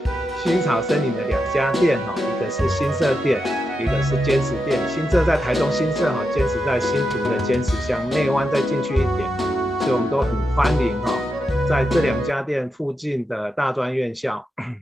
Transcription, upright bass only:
2.60 F#2
3.86 C#2
5.12 B1
6.38 F#2
7.68 E2
8.96 F#2
10.22 B1
11.48 C#2

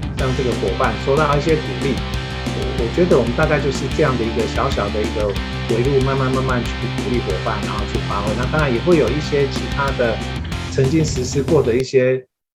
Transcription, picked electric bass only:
0.03 B1
0.19 C2
0.36 C2
0.51 C2
0.68 C2
0.84 C2
1.17 C2
1.33 C2
1.49 C2
1.65 C2
1.83 C2
1.98 C2
2.14 C2
2.31 C2
2.47 C2
2.63 C2
2.78 C2
2.95 C2
3.10 C2
3.27 C2
3.43 C2
3.76 C2
3.92 D2
4.07 D2
4.23 D2
4.40 D2
4.56 D2
4.72 D2
4.88 D2
5.03 D2
5.21 B1
5.36 C2
5.53 C2
5.69 C2
5.85 C2
6.01 C2
6.33 C2
6.49 C2
6.66 C2
6.82 C2
6.99 C2
7.14 C2
7.30 C2
7.47 C2
7.63 C2
7.79 C2
7.95 C2
8.11 C2
8.28 C2
8.43 C2
8.59 C2
8.93 C2
9.08 C2
9.24 C2
9.41 C2
9.56 C2
9.72 C2
9.88 C2
10.05 C2
10.21 C2
10.37 E2
10.53 F1
10.69 F1
10.85 F1
11.01 F1
11.16 F1
11.32 F1
11.48 F1
11.65 F1

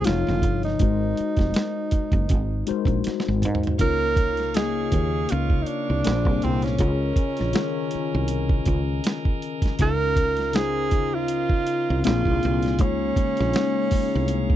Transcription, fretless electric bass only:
0.07 F1
0.28 F#1
0.44 G1
0.81 G#1
1.20 muted fretless electric bass stroke
1.39 F1
1.94 muted fretless electric bass stroke
2.13 F#1
2.31 G#1
2.70 muted fretless electric bass stroke
2.87 A#1
3.07 muted fretless electric bass stroke
3.28 G#1
3.45 G#2
3.81 C#2
4.93 D#2
5.32 C#2
5.90 C2
6.07 A#1
6.26 C2
6.44 C2
6.80 C#2
7.17 muted fretless electric bass stroke
7.41 A#1
7.95 muted fretless electric bass stroke
8.15 C2
8.67 C#2
9.80 C#2
10.93 D#2
11.32 C#2
11.90 C2
12.07 A#1
12.27 C2
12.45 C2
12.81 C#2
13.18 muted fretless electric bass stroke
13.40 A#1
13.93 muted fretless electric bass stroke
14.15 C2

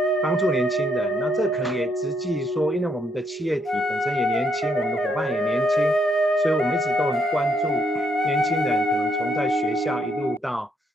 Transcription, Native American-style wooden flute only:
Already playing: D#5
3.66 F#5
4.34 F5
4.47 F#5
4.62 D#5
4.74 D#5
4.83 F#5
4.97 D#5
5.05 C#5
5.18 C#5
5.32 D#5
6.59 F#5
7.12 F5
7.69 F#5

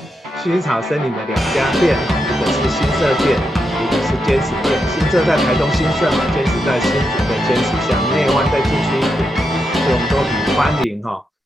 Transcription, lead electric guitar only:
1.73 G5
2.10 A5
2.29 G5
2.46 D5
2.63 E5
4.65 G5
5.00 A5
5.18 G5
5.36 D5
5.53 E5
6.46 D6
6.82 B5
7.02 A5
7.19 G5
7.38 A5
7.56 G5
7.76 E5
7.89 D5
8.11 E5
8.28 D5
8.46 A4
9.36 D6
9.73 A5
9.90 A5
10.10 G5
10.27 A5
10.45 G5
10.65 E5

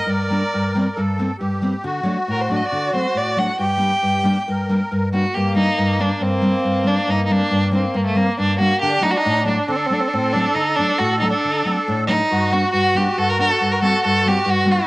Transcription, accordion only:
Already playing: A#4
0.96 A4
1.39 G4
1.84 F#4
3.59 G4
4.49 A#4
5.33 A#3
8.81 D4
9.69 A4
12.31 F#4

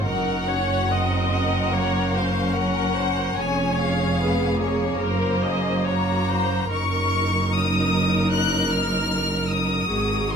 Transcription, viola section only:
0.05 A#4
0.49 C#5
0.91 D#5
1.74 C#5
2.15 C5
2.56 A#4
2.97 C5
3.38 C#5
4.19 G#4
5.00 A#4
5.44 D#5
5.87 C#5
6.30 C5
6.70 A#4
7.52 A#4
9.91 G#4

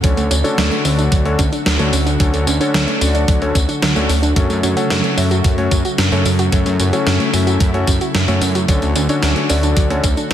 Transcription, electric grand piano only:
0.04 D3 C#4 D4 F#4 A4 C#5
0.44 D3 C#4 D4 F#4 A4 C#5
0.85 D3 D4 F#4 A4 C#5 D5
1.25 D3 C#4 D4 F#4 A4 C#5
1.79 D3 C#4 D4 F#4 A4 C#5
2.20 D3 C#4 D4 F#4 A4 C#5
2.61 D3 C#4 D4 F#4 A4 C#5
3.01 D3 D4 F#4 A4 C#5 D5
3.42 D3 C#4 D4 F#4 A4 C#5
3.96 D3 C#4 D4 F#4 A4 C#5
4.36 A3 C#4 F#4 A4 C#5
4.77 A3 C#4 F#4 A4 C#5
5.17 A3 C#4 F#4 A4 E5
5.58 A3 C#4 F#4 A4 C#5
6.12 A3 C#4 F#4 A4 C#5
6.53 A3 C#4 F#4 A4 C#5
6.93 A3 C#4 F#4 A4 C#5
7.33 A3 C#4 F#4 A4 E5
7.74 A3 C#4 F#4 A4 C#5
8.28 A3 C#4 F#4 A4 C#5
8.69 D3 C#4 D4 F#4 A4 C#5
9.09 D3 C#4 D4 F#4 A4 C#5
9.50 D3 D4 F#4 A4 C#5 D5
9.90 D3 C#4 D4 F#4 A4 C#5

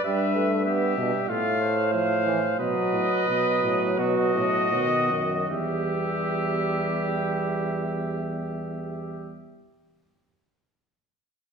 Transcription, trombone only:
0.05 G3
0.36 A3
0.67 B3
0.98 G3
1.29 A3
1.93 F3
2.26 E3
2.59 F#3
3.28 F#3
4.73 D#3
5.50 G3

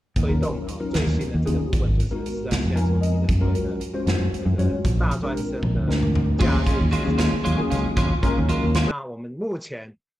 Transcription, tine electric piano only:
0.27 F#3 C#4 D#4 F4 A#4
0.79 F#3 C#4 D#4 F4 A#4
1.45 F#3 C#4 D#4 F4 G#4
2.11 G#3 B3 D#4 F#4 A#4
2.75 G#3 B3 D#4 F4 A#4 G#5
3.01 D#5
3.40 G#3 C#4 F4 F#4 A#4
3.94 G#3 C#4 F4 F#4 C5
4.58 G#3 C#4 F4 F#4 C#5
5.22 G#3 C4 D4 F4 A#4
5.88 G#3 C4 D4 F4 A#4
6.38 F#3 A#3 C#4 F4 G#4
7.04 F#3 A#3 C#4 F4 G#4
7.56 F#3 A#3 C#4 F4 G#4
8.22 F#3 A#3 C#4 F4 A#4
8.87 F#3 A#3 C#4 F4 G#4

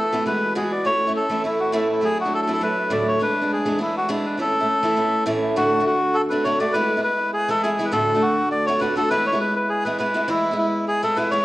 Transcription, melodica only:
Already playing: A4
0.27 B4
0.57 G#4
0.72 D5
0.86 C#5
1.16 A4
1.45 E4
1.60 F#4
1.75 E4
1.91 E4
2.04 G#4
2.21 F#4
2.34 A4
2.42 A4
2.53 A4
2.63 B4
2.92 D5
3.08 C#5
3.22 B4
3.53 G#4
3.82 E4
3.97 F#4
4.11 E4
4.26 B4
4.41 A4
5.57 F#4
5.86 F#4
6.14 A4
6.29 B4
6.44 C#5
6.60 D5
6.73 B4
7.03 B4
7.33 G#4
7.50 A4
7.63 G#4
7.85 B4
7.92 A4
8.22 F#4
8.51 D5
8.66 C#5
8.80 B4
8.97 A4
9.10 B4
9.26 C#5
9.40 B4
9.56 B4
9.69 G#4
9.85 B4
9.99 B4
10.29 E4
10.58 E4
10.87 G#4
11.03 A4
11.16 B4
11.31 C#5

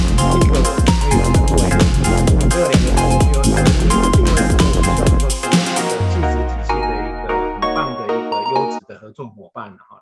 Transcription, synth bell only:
0.18 C6
0.31 C6
0.88 A#5
1.01 A#5
1.11 G#5
2.97 G#5
3.11 G#5
3.90 C6
4.03 C6
4.60 C6
6.69 G#5
6.83 G#5
7.62 C#6
7.76 C#6
8.32 A#5
8.46 A#5
8.56 G#5

